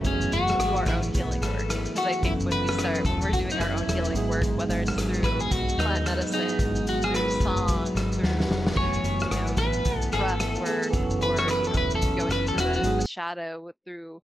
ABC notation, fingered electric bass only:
X:1
M:4/4
L:1/16
Q:"Swing 16ths" 1/4=110
K:F#dor
V:1 name="Fingered electric bass" clef=bass
F,,,2 F,,,2 G,,,2 A,,,2 B,,,2 G,,,4 z2 | F,,,6 E,,,3 z F,,,2 E,,,2 G,,,2- | G,,,2 G,,,2 G,,,2 A,,,2 B,,,2 D,,4 z2 | G,,,6 F,,,3 z G,,,2 D,,2 ^E,,,2 |
F,,,2 F,,,2 G,,,2 A,,,2 B,,,2 G,,,4 z2 | F,,,6 E,,,3 z F,,,2 E,,,2 G,,,2 |]